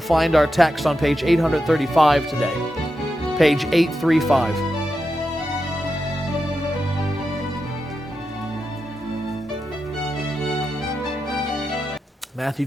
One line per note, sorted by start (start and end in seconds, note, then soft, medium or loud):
0.00 0.11 A4 soft
0.09 0.18 C#2 soft
0.09 0.19 C#3 soft
0.09 0.31 A3 soft
0.09 0.32 G#4 medium
0.09 0.31 A4 soft
0.09 0.30 E5 soft
0.31 0.40 C#2 soft
0.31 0.41 C#3 soft
0.31 0.54 A3 soft
0.31 0.55 F#4 medium
0.31 0.54 A4 soft
0.31 0.53 E5 soft
0.54 0.63 C#2 soft
0.54 0.63 C#3 soft
0.54 0.76 A3 soft
0.54 1.20 E4 medium
0.54 0.76 A4 soft
0.54 0.75 E5 soft
0.76 0.85 C#2 soft
0.76 0.85 C#3 soft
0.76 0.98 A3 soft
0.76 0.98 A4 soft
0.76 0.98 E5 soft
0.99 1.07 C#2 soft
0.99 1.08 C#3 soft
0.99 1.20 A3 soft
0.99 1.20 A4 soft
0.99 1.20 E5 soft
1.21 1.29 C#2 soft
1.21 1.30 C#3 soft
1.21 1.43 A3 soft
1.21 1.43 A4 soft
1.21 1.43 E5 soft
1.43 1.51 B1 soft
1.43 1.52 B2 soft
1.43 1.65 D4 soft
1.43 1.65 F#4 soft
1.43 1.64 G#4 medium
1.43 1.64 F#5 soft
1.65 1.74 B1 soft
1.65 1.74 B2 soft
1.65 1.87 D4 soft
1.65 1.88 F#4 medium
1.65 1.87 F#4 soft
1.65 1.86 F#5 soft
1.87 1.95 B1 soft
1.87 1.96 B2 soft
1.87 2.09 D4 soft
1.87 2.09 F#4 soft
1.87 2.32 D5 medium
1.87 2.09 F#5 soft
2.09 2.17 B1 medium
2.09 2.18 B2 soft
2.09 2.31 D4 soft
2.09 2.31 F#4 soft
2.09 2.30 F#5 soft
2.31 2.40 B1 medium
2.31 2.40 B2 soft
2.31 2.53 D4 soft
2.31 2.54 F#4 soft
2.31 2.54 C#5 medium
2.31 2.52 F#5 soft
2.53 2.62 B1 soft
2.53 2.62 B2 medium
2.53 2.76 D4 soft
2.53 2.75 F#4 soft
2.53 2.76 B4 medium
2.53 2.75 F#5 soft
2.76 2.84 D2 medium
2.76 2.84 D3 medium
2.76 2.97 B3 medium
2.76 2.97 F#4 medium
2.76 2.84 A4 medium
2.76 2.97 F#5 medium
2.97 3.06 D2 medium
2.97 3.07 D3 soft
2.97 3.20 B3 medium
2.97 3.20 F#4 soft
2.97 3.19 G#4 medium
2.97 3.18 F#5 soft
3.19 3.27 D2 medium
3.19 3.28 D3 medium
3.19 3.41 B3 soft
3.19 3.85 F#4 medium
3.19 3.41 F#4 soft
3.19 3.41 F#5 medium
3.41 3.49 D2 medium
3.41 3.50 D3 medium
3.41 3.62 B3 soft
3.41 3.63 F#4 soft
3.41 3.62 F#5 soft
3.63 3.71 D2 medium
3.63 3.71 D3 medium
3.63 3.84 B3 soft
3.63 3.85 F#4 soft
3.63 3.85 F#5 medium
3.85 3.93 D2 medium
3.85 3.94 D3 soft
3.85 4.06 B3 soft
3.85 4.08 F#4 soft
3.85 4.08 F#5 soft
4.08 4.92 G1 medium
4.08 4.92 G2 medium
4.08 4.28 B3 medium
4.08 4.29 E4 medium
4.08 4.70 B4 medium
4.08 4.49 G5 medium
4.31 4.95 E4 medium
4.52 4.74 B5 medium
4.73 4.96 D5 medium
4.73 4.97 A5 medium
4.95 5.40 E1 medium
4.95 5.40 E2 medium
4.95 5.40 E4 soft
4.95 5.40 E5 medium
4.95 5.19 G5 medium
5.19 5.85 B5 soft
5.41 6.74 F#1 medium
5.41 6.74 F#2 medium
5.41 5.85 D4 soft
5.41 5.63 F#5 medium
5.62 6.28 E5 medium
5.85 6.29 C#4 soft
5.85 6.74 A5 soft
6.29 8.07 D4 medium
6.29 6.74 D5 medium
6.52 6.74 C#4 soft
6.74 7.19 G1 soft
6.74 7.19 G2 soft
6.74 7.18 B3 soft
6.74 6.97 B4 medium
6.74 7.19 G5 soft
6.97 7.19 G4 medium
7.18 7.63 F#1 soft
7.18 7.64 F#2 soft
7.18 8.09 B3 soft
7.18 7.42 D5 medium
7.18 7.64 B5 soft
7.42 7.65 B4 medium
7.64 8.10 E1 soft
7.64 8.10 E2 soft
7.64 7.88 A4 medium
7.64 8.09 G5 soft
7.88 8.10 G4 soft
8.10 9.01 A1 soft
8.10 9.02 A2 soft
8.10 9.03 D4 soft
8.10 8.57 F#4 medium
8.10 9.02 A5 soft
8.57 9.26 E4 soft
9.03 9.28 A1 soft
9.03 9.28 A2 soft
9.03 9.29 C#4 soft
9.03 9.29 E4 soft
9.03 9.28 A5 soft
9.49 11.98 D2 soft
9.49 11.98 D3 soft
9.49 9.70 F#4 soft
9.49 9.70 A4 soft
9.49 9.57 D5 medium
9.71 9.94 D4 soft
9.71 9.93 F#4 soft
9.71 9.79 E5 medium
9.94 10.15 F#4 soft
9.94 10.16 A4 soft
9.94 10.79 A4 medium
9.94 10.15 F#5 medium
10.16 10.38 D4 soft
10.16 10.37 F#4 soft
10.16 10.38 E5 medium
10.38 10.59 F#4 soft
10.38 10.59 A4 soft
10.38 10.82 F#5 medium
10.61 10.83 D4 soft
10.61 10.83 F#4 soft
10.82 11.03 B3 soft
10.82 11.03 B4 soft
10.82 11.27 B4 medium
10.82 10.90 G5 medium
11.04 11.27 D4 soft
11.04 11.27 D5 soft
11.04 11.12 A5 medium
11.26 11.49 B3 soft
11.26 11.98 G4 medium
11.26 11.49 B4 soft
11.26 11.48 G5 medium
11.48 11.71 D4 soft
11.48 11.71 D5 soft
11.48 11.71 F#5 medium
11.70 11.92 B3 soft
11.70 11.92 B4 soft
11.70 11.93 E5 medium
11.93 11.98 D4 soft
11.93 11.98 D5 medium
11.93 11.98 D5 soft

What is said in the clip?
find our text on page 835 today. Page 835. Matthew